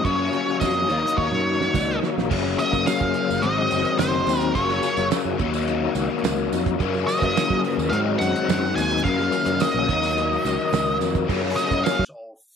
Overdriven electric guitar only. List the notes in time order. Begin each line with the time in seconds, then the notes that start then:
0.04 F#2 C#3 F#3 A#3 C#4
0.89 D#3 F#3 A#3 D#4
2.30 F#2 C#3 F#3 A#3 C#4
3.42 G#2 D#3 F#3 C4 D#4
4.55 F#2 C#3 F#3 A#3 C#4
5.38 D#3 F#3 A#3 D#4
6.79 F#2 C#3 F#3 A#3 C#4
7.92 G#2 D#3 F#3 C4 D#4
9.04 F#2 C#3 F#3 A#3 C#4
9.89 D#3 F#3 A#3 D#4
11.28 F#2 C#3 F#3 A#3 C#4